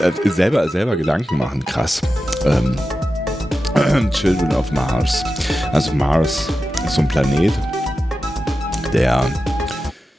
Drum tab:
CC |----------------|x---------------|----------------|----------------|
HH |----------------|xxoxxxoxxxoxxxox|xxoxxxoxxxoxxxox|xxoxxxoxxxoxxxox|
SH |----------------|xx-xxx-xxx-xxx-x|xx-xxx-xxx-xxx-x|xx-xxx-xxx-xxx-x|
SD |----------------|----o--r--r-o---|-r--o--r----or--|----o--r--r-o---|
BD |----------------|o---o---o---o---|o---o---o--oo---|o---o---o---o---|

CC |----------------|
HH |xxoxxxoxxxoxxxox|
SH |xx-xxx-xxx-xxx-x|
SD |-r--o--r----or--|
BD |o---o---o--oo---|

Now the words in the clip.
Äh, selber, selber Gedanken machen, krass. Ähm, Children of Mars. Also Mars ist so ein Planet, der